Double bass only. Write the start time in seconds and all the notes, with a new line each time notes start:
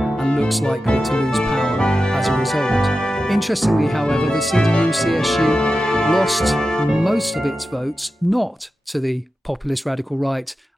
Already playing: D2
0.39 A1
0.85 D2
1.33 A1
1.56 F1
1.79 G1
2.25 D2
2.70 G1
3.17 D2
3.63 A1
4.08 E1
4.54 A1
5.00 E1
5.23 C2
5.47 D2
5.93 A1
6.41 D2
6.88 A1
7.36 D2